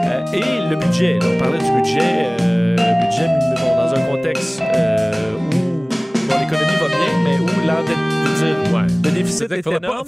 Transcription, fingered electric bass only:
X:1
M:4/4
L:1/8
Q:"Swing" 1/4=153
K:Ebmix
V:1 name="Fingered electric bass" clef=bass
E,,4 B,,,4 | E,,4 B,,,4 | =E,,4 C,4 | =E,,4 C,4 |
E,,4 B,,,4 | E,,4 B,,,4 |]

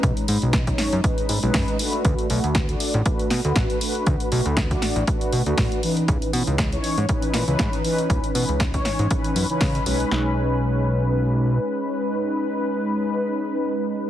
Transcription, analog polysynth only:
X:1
M:4/4
L:1/16
Q:"Swing 16ths" 1/4=119
K:B
V:1 name="Analog polysynth"
[G,CDB]2 [G,CDB]3 [G,CDc]3 [G,CDB]3 [G,CDB]3 [=A,=DFB]2- | [=A,=DFB]2 [A,DFB]3 [A,DF=d]3 [A,DFB]3 [A,DFB]3 [A,DFB]2- | [=A,=DFB]2 [A,DFB]3 [A,DF=d]3 [A,DFB]3 [A,DFB]3 [E,C^DB]2- | [E,CDB]2 [E,CDB]3 [E,CDc]3 [E,CDB]3 [E,CDB]3 [E,CDB]2- |
[E,CDB]2 [E,CDB]3 [E,CDc]3 [E,CDB]3 [E,CDB]3 [G,CDB]2 | [G,CDB]16- | [G,CDB]16 |]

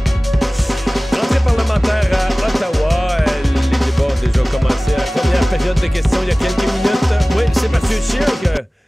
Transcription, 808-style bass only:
X:1
M:4/4
L:1/16
Q:"Swing 16ths" 1/4=168
K:F#m
V:1 name="808-style bass" clef=bass
F,,, F,,,8- F,,,3 z2 C,,2- | C,,6- C,, E,,,4- E,,, z2 F,,,2- | F,,,6 C,,6 B,,,2 E,,,2 | F,,,8 z2 B,,,2 F,,,4- |
F,,, F,,,8- F,,,3 z2 C,,2- | C,,6- C,, E,,,4- E,,, z2 F,,,2 |]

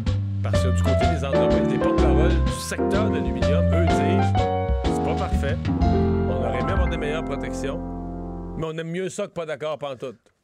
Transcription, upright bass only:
X:1
M:3/4
L:1/8
Q:"Swing" 1/4=125
K:F
V:1 name="Upright bass" clef=bass
G,,2 F,,2 E,,2 | D,, z C,,2 E,,2 | (3G,, F,, D,, F,,2 G,,2 | _G,, z _F,,2 _E,,2 |
F,,,6- | F,,,6 |]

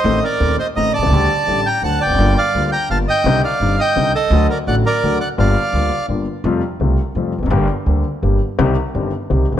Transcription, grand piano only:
X:1
M:3/4
L:1/16
Q:1/4=169
K:Gm
V:1 name="Grand piano" clef=bass
[A,,,A,,E,A,CA]2 z2 [E,,,E,,E,A,CA]2 z2 [A,,,A,,E,A,CA]2 z/2 =B,,,/2 C,,/2 ^C,,/2 | [D,,D,G,A,G]2 z2 [A,,,A,,D,G,A,G]2 z2 [D,,D,^F,A,^F]2 z/2 =E,,/2 =F,,/2 ^F,,/2 | [G,,,G,,D,G,B,F]2 z2 [D,,D,G,B,F]2 z2 [G,,,G,,D,G,B,F]2 z2 | [C,,C,D,G,CE]2 z2 [G,,,G,,D,G,CE]2 z2 [C,,C,D,G,CE]2 z2 |
[D,,D,^F,A,^F]2 z2 [A,,,A,,D,F,A,F]2 z2 [D,,D,F,A,F]2 z2 | [G,,,G,,D,G,B,F]2 z2 [D,,D,G,B,F]2 z2 [G,,,G,,D,G,B,F]2 z2 | [F,,C,F,G,A,F]2 z2 [C,,C,G,A,F]2 z2 [F,,C,F,G,A,F]2 z/2 =E,,/2 F,,/2 ^F,,/2 | [G,,,G,,D,G,B,G]2 z2 [D,,D,G,B,G]2 z2 [G,,,G,,D,G,B,G]2 z2 |
[C,,C,E,G,CG]2 z2 [G,,,G,,E,G,CG]2 z2 [C,,C,E,G,CG]2 z/2 =B,,,/2 z |]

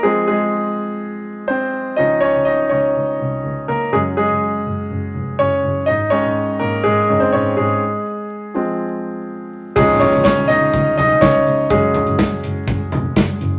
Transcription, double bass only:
X:1
M:4/4
L:1/16
Q:1/4=123
K:Db
V:1 name="Double bass" clef=bass
z16 | D,,2 z D,,2 z D,,2 D,,2 C,,2 D,,2 D,,2 | G,,,2 z G,,,2 z G,,,2 G,,,2 F,,,2 G,,,2 G,,,2 | A,,,2 z A,,,2 z A,,,2 A,,,2 G,,,2 A,,,2 A,,,2 |
z16 | D,,2 z D,,2 z D,,2 D,,2 C,,2 D,,2 D,,2 | G,,,2 z G,,,2 z G,,,2 G,,,2 F,,,2 G,,,2 G,,,2 |]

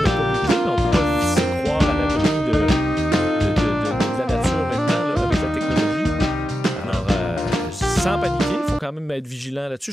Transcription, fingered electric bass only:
X:1
M:4/4
L:1/16
Q:"Swing" 1/4=136
K:Bb
V:1 name="Fingered electric bass" clef=bass
B,,,3 D,, z2 B,,,2 D,,2 F,,4 D,,2 | E,,3 G,, z2 E,,2 C,,2 E,,2 F,,, z G,,, A,,, | B,,,2 z B,,, z2 B,,,2 F,,2 B,,3 z A,, D,, | E,,2 z E,, z2 E,,2 C,,2 C,3 z B,, A,,, |
B,,,2 z B,,, z2 B,,,2 D,,2 C,,3 z B,,, D,, |]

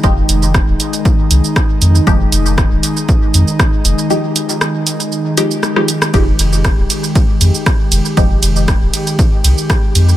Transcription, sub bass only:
X:1
M:4/4
L:1/16
Q:"Swing 16ths" 1/4=118
K:Fm
V:1 name="Sub bass" clef=bass
F,,, z F,,,3 E,,, z4 C,, z3 F,, z | F,,, z F,,,3 E,,, z4 F,, z3 F,,, z | z16 | F,,, z F,,,3 E,,, z4 F,, z3 F,,, z |
F,,, z F,,,3 E,,, z4 C,, z3 F,, z |]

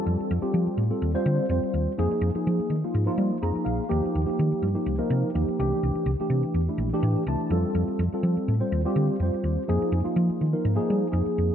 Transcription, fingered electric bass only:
X:1
M:4/4
L:1/16
Q:"Swing 16ths" 1/4=125
K:Fdor
V:1 name="Fingered electric bass" clef=bass
F,, z F,, z F, z =A,, z E,, z D, z F,, z E,, z | F,, z F,, z F, z E, z A,, z G, z F,, z B,,, z | E,, z E,, z E, z G,, z C,, z C, z E,, z C,, z | C,, z C,, z C, z =E,, z B,,, z =A,, z C,, z F,, z |
F,, z F,, z F, z =A,, z E,, z D, z F,, z E,, z | F,, z F,, z F, z E, z A,, z G, z F,, z F,, z |]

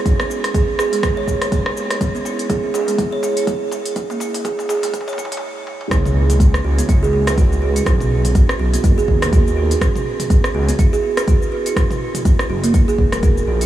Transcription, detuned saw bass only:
X:1
M:4/4
L:1/8
Q:"Swing 16ths" 1/4=123
K:C#dor
V:1 name="Detuned saw bass" clef=bass
B,,,2 z B,,, F,,, D,,3 | z3 C,, z4 | z3 F,,, z4 | C,,3 C,, C,,4 |
B,,,2 z B,,, F,,, D,,3 | z3 C,, z4 | z3 F,,, z E,,,2 A,,, |]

